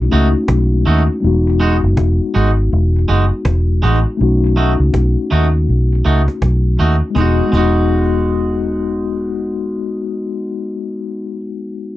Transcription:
0.00 1.25 G#3 medium
0.00 0.10 A3 medium
0.00 0.11 C#4 medium
0.00 0.12 D#4 medium
0.00 0.13 F#4 medium
0.10 0.33 C#2 medium
0.10 1.22 A3 medium
0.10 0.28 A3 medium
0.10 1.23 C#4 soft
0.10 0.28 D#4 medium
0.10 1.23 D#4 medium
0.10 0.28 F#4 loud
0.10 1.24 F#4 medium
0.10 cajon slap soft
0.48 0.84 B1 medium
0.48 cajon bass loud
0.48 cajon slap loud
0.71 cajon slap soft
0.86 1.08 D#2 medium
0.86 1.02 A3 medium
0.86 1.02 D#4 medium
0.86 1.02 F#4 medium
0.86 cajon slap soft
1.09 cajon slap soft
1.20 1.79 E1 loud
1.20 1.29 G3 medium
1.20 4.15 B3 medium
1.20 cajon slap soft
1.24 4.17 G#3 medium
1.24 4.16 D#4 medium
1.24 4.17 F#4 medium
1.46 cajon slap soft
1.60 1.76 G#3 medium
1.60 1.76 D#4 medium
1.60 1.76 F#4 medium
1.60 cajon slap soft
1.84 1.97 F#1 medium
1.97 2.18 E1 loud
1.97 cajon bass loud
1.97 cajon slap loud
2.20 cajon slap soft
2.34 2.70 G#1 medium
2.34 2.50 G#3 medium
2.34 2.50 D#4 medium
2.34 2.51 F#4 medium
2.34 cajon slap soft
2.72 3.07 E1 loud
2.72 cajon slap soft
2.94 cajon slap soft
3.08 3.30 F#1 medium
3.08 3.24 G#3 medium
3.08 3.24 D#4 medium
3.08 3.25 F#4 medium
3.08 cajon slap soft
3.45 3.80 E1 medium
3.45 cajon bass loud
3.45 cajon slap loud
3.67 cajon slap soft
3.82 4.04 A1 medium
3.82 3.98 G#3 medium
3.82 3.99 D#4 medium
3.82 3.99 F#4 loud
3.82 cajon slap soft
4.05 cajon slap soft
4.17 4.76 B1 loud
4.17 7.11 A3 medium
4.17 7.12 C#4 medium
4.17 7.13 D#4 medium
4.17 cajon slap soft
4.23 7.14 F#4 medium
4.42 cajon slap soft
4.56 4.72 A3 medium
4.56 4.73 D#4 medium
4.56 4.73 F#4 medium
4.56 cajon slap soft
4.80 4.93 C#2 medium
4.94 5.15 B1 medium
4.94 cajon bass loud
4.94 cajon slap loud
5.17 cajon slap soft
5.31 5.66 D#2 medium
5.31 5.47 A3 medium
5.31 5.47 D#4 medium
5.31 5.47 F#4 medium
5.31 cajon slap soft
5.68 6.03 B1 medium
5.68 cajon slap soft
5.90 cajon slap soft
6.05 6.27 C#2 medium
6.05 6.21 A3 medium
6.05 6.21 D#4 medium
6.05 6.21 F#4 medium
6.05 cajon slap soft
6.28 cajon slap medium
6.42 6.77 B1 medium
6.42 cajon bass loud
6.42 cajon slap loud
6.64 cajon slap soft
6.79 7.01 D#2 medium
6.79 6.95 A3 medium
6.79 6.95 D#4 medium
6.79 6.96 F#4 medium
6.79 cajon slap soft
7.02 cajon slap soft
7.10 7.37 G#3 medium
7.15 7.40 E1 medium
7.15 7.52 G#3 medium
7.15 7.39 B3 medium
7.15 7.54 D#4 medium
7.15 7.41 D#4 medium
7.15 cajon bass loud
7.15 cajon slap medium
7.20 7.55 F#4 medium
7.20 7.43 F#4 medium
7.47 11.31 G#3 medium
7.51 11.38 E1 medium
7.51 11.40 G#3 medium
7.51 11.35 B3 medium
7.51 11.43 D#4 medium
7.51 cajon bass loud
7.55 11.40 D#4 medium
7.55 11.45 F#4 loud
7.55 11.43 F#4 medium

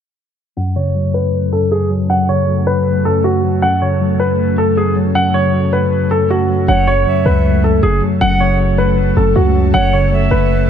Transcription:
0.57 1.51 F#2 medium
0.57 6.64 F#3 medium
0.57 6.64 A3 medium
0.57 6.64 C#4 medium
0.57 6.64 A4 medium
0.57 0.74 F#5 medium
0.76 1.72 C#3 medium
0.76 1.12 C#5 medium
0.95 1.89 F#3 medium
1.14 1.50 B4 medium
1.52 2.08 F#2 medium
1.52 1.69 A4 medium
1.71 1.88 G#4 medium
1.90 2.47 F#3 medium
2.09 3.04 F#2 medium
2.09 2.26 F#5 medium
2.29 3.24 C#3 medium
2.29 2.65 C#5 medium
2.48 3.42 F#3 medium
2.67 3.03 B4 medium
3.05 3.61 F#2 medium
3.05 3.22 A4 medium
3.24 3.60 F#4 medium
3.43 3.63 F#3 medium
3.62 4.56 F#2 medium
3.62 3.79 F#5 medium
3.82 4.77 C#3 medium
3.82 4.18 C#5 medium
4.01 4.95 F#3 medium
4.20 4.56 B4 medium
4.58 5.14 F#2 medium
4.58 4.75 A4 medium
4.77 4.94 G#4 medium
4.96 5.52 F#3 medium
5.15 6.10 F#2 medium
5.15 5.32 F#5 medium
5.34 6.30 C#3 medium
5.34 5.70 C#5 medium
5.53 6.48 F#3 medium
5.73 6.09 B4 medium
6.11 6.67 F#2 medium
6.11 6.28 A4 medium
6.30 6.66 F#4 medium
6.49 6.68 F#3 medium
6.68 7.05 F#1 loud
6.68 7.62 F#2 loud
6.68 10.69 F#3 medium
6.68 10.69 A3 medium
6.68 10.69 C#4 medium
6.68 10.69 A4 medium
6.68 7.04 C#5 loud
6.68 6.85 F#5 medium
6.87 7.83 C#3 medium
6.87 7.23 C#5 medium
7.06 8.00 F#3 medium
7.06 7.79 E5 medium
7.26 7.81 C#2 loud
7.26 7.62 B4 medium
7.64 8.20 F#2 medium
7.64 7.81 A4 medium
7.83 8.01 F#1 loud
7.83 8.00 G#4 medium
8.02 8.58 F#3 medium
8.21 9.13 F#1 loud
8.21 9.15 F#2 loud
8.21 8.38 F#5 loud
8.21 8.57 F#5 loud
8.40 9.36 C#3 medium
8.40 8.76 C#5 medium
8.59 9.54 F#3 medium
8.78 9.14 B4 medium
9.17 9.35 F#1 loud
9.17 9.73 F#2 medium
9.17 9.33 A4 medium
9.36 9.72 C#2 loud
9.36 9.72 F#4 medium
9.55 9.74 F#3 medium
9.74 10.29 F#1 loud
9.74 10.68 F#2 loud
9.74 10.10 C#5 loud
9.74 9.91 F#5 medium
9.93 10.69 C#3 medium
9.93 10.29 C#5 medium
10.12 10.69 F#3 medium
10.12 10.69 E5 loud
10.31 10.69 F#1 loud
10.31 10.67 B4 medium

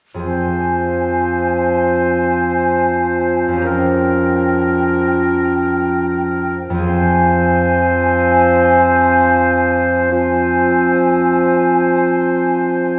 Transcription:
0.14 3.47 F2 soft
0.14 3.66 C4 soft
0.14 3.65 G#4 soft
0.20 3.61 F3 soft
0.20 3.66 C4 soft
0.20 3.67 C5 soft
0.25 3.62 C5 soft
0.25 3.62 G#5 soft
3.48 6.69 F2 soft
3.53 6.84 C#4 soft
3.53 6.86 G4 soft
3.61 6.60 C#4 soft
3.61 6.88 A#4 soft
3.65 6.56 F3 soft
3.65 6.57 A#4 soft
3.65 6.87 G5 soft
6.70 10.60 F2 soft
6.74 10.64 C4 soft
6.78 10.68 G#4 soft
6.83 10.07 C4 soft
6.83 10.73 C5 soft
6.87 10.07 F3 medium
6.87 10.07 C5 medium
6.87 9.89 G#5 medium
10.10 12.98 F3 medium
10.10 12.98 C4 soft
10.10 12.98 C5 soft
10.10 12.98 G#5 soft

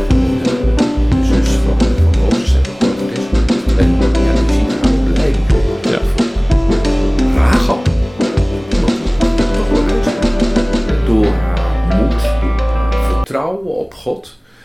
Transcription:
0.00 0.10 G3 medium
0.00 0.11 D4 medium
0.00 0.13 E4 medium
0.00 0.12 B4 loud
0.00 0.13 D5 loud
0.10 0.27 A1 loud
0.10 1.25 C3 medium
0.10 1.25 G3 medium
0.10 0.45 C4 loud
0.10 1.26 D4 medium
0.10 1.26 B4 medium
0.10 kick loud
0.10 ride medium
0.44 0.79 B3 medium
0.44 snare medium
0.44 ride medium
0.63 0.77 A1 medium
0.77 1.13 D4 loud
0.77 snare loud
0.77 ride medium
0.96 1.10 A1 medium
1.12 1.94 A1 medium
1.12 1.81 C4 loud
1.12 kick medium
1.12 ride medium
1.29 2.77 C3 medium
1.29 2.76 G3 medium
1.29 2.77 D4 medium
1.29 2.77 B4 medium
1.29 snare soft
1.46 ride medium
1.79 2.43 B3 medium
1.79 snare loud
1.79 ride medium
1.98 2.12 E2 medium
1.98 ride soft
2.13 2.29 A1 medium
2.13 ride medium
2.31 snare loud
2.31 ride medium
2.47 2.63 C2 loud
2.47 ride soft
2.65 ride medium
2.80 3.95 G3 medium
2.80 3.95 C4 medium
2.80 3.96 D4 medium
2.80 3.96 B4 medium
2.80 snare loud
2.80 ride medium
2.99 ride soft
3.15 ride medium
3.32 3.46 A1 medium
3.32 snare soft
3.48 snare loud
3.48 ride medium
3.66 3.80 A1 medium
3.66 snare soft
3.80 4.16 C4 medium
3.80 kick medium
3.80 ride medium
3.99 5.46 G3 medium
3.99 5.46 C4 medium
3.99 5.47 D4 medium
3.99 5.47 B4 medium
3.99 snare soft
4.14 4.50 E4 loud
4.14 ride medium
4.35 snare soft
4.48 4.84 D4 medium
4.48 ride medium
4.68 snare soft
4.83 5.47 G1 medium
4.83 5.31 C4 medium
4.83 snare loud
4.83 ride medium
5.16 snare soft
5.16 ride medium
5.34 ride soft
5.50 5.66 F1 medium
5.50 6.65 G3 medium
5.50 6.65 E4 medium
5.50 6.65 F4 medium
5.50 6.66 A4 medium
5.50 kick loud
5.50 ride medium
5.84 snare medium
5.84 ride medium
6.01 6.16 F1 medium
6.18 snare loud
6.18 ride medium
6.35 6.49 F1 medium
6.50 7.33 F1 medium
6.50 6.76 E4 loud
6.50 kick medium
6.50 ride medium
6.68 8.16 G3 medium
6.68 8.16 E4 medium
6.68 8.16 F4 medium
6.68 8.17 A4 medium
6.68 snare medium
6.77 6.84 E4 medium
6.84 7.20 D4 medium
6.84 ride medium
7.18 7.53 C4 medium
7.18 ride medium
7.37 7.51 C2 medium
7.52 7.68 F1 medium
7.52 8.00 B3 medium
7.52 snare loud
7.52 ride medium
7.70 ride soft
7.85 8.02 A1 loud
7.85 kick medium
7.85 ride medium
8.19 9.34 G3 medium
8.19 9.34 D4 medium
8.19 9.35 E4 medium
8.19 9.35 B4 medium
8.19 snare soft
8.19 ride medium
8.37 kick medium
8.37 ride medium
8.71 8.86 E1 medium
8.71 snare medium
8.71 ride medium
8.88 snare loud
8.88 ride loud
9.05 9.19 E1 medium
9.05 snare soft
9.20 10.03 E1 medium
9.20 9.73 E4 loud
9.20 snare loud
9.20 ride medium
9.38 10.02 G3 medium
9.38 10.03 D4 medium
9.38 10.03 E4 medium
9.38 10.03 B4 loud
9.38 snare loud
9.38 ride medium
9.54 ride medium
9.71 9.88 D4 medium
9.71 snare medium
9.88 10.51 G4 loud
9.88 ride medium
10.06 10.19 G3 medium
10.06 10.19 D4 medium
10.06 10.19 E4 medium
10.06 10.19 D5 loud
10.06 snare soft
10.22 10.86 D1 medium
10.22 snare loud
10.22 ride medium
10.40 snare loud
10.40 ride medium
10.55 10.86 G3 medium
10.55 10.86 D4 medium
10.55 10.86 E4 medium
10.55 10.86 B4 loud
10.55 snare loud
10.55 ride medium
10.73 snare loud
10.73 ride medium
10.89 13.24 A1 medium
10.89 13.24 D3 medium
10.89 11.06 G3 medium
10.89 13.24 C4 medium
10.89 13.24 G4 medium
10.89 13.24 A4 medium
10.89 13.24 G5 medium
10.89 13.24 B5 medium
10.89 13.24 D6 medium
10.89 ride medium
11.23 11.39 B3 medium
11.23 snare soft
11.23 ride medium
11.41 11.56 G3 medium
11.57 ride medium
11.74 11.90 C4 medium
11.90 12.07 G3 medium
11.90 12.25 E5 medium
11.90 ride medium
12.09 snare soft
12.24 12.40 B3 medium
12.24 12.31 D5 medium
12.24 ride medium
12.42 12.57 G3 medium
12.58 12.90 C5 medium
12.58 ride medium
12.75 12.91 C4 medium
12.92 13.09 G3 medium
12.92 13.24 B4 medium
12.92 ride medium
13.10 ride soft

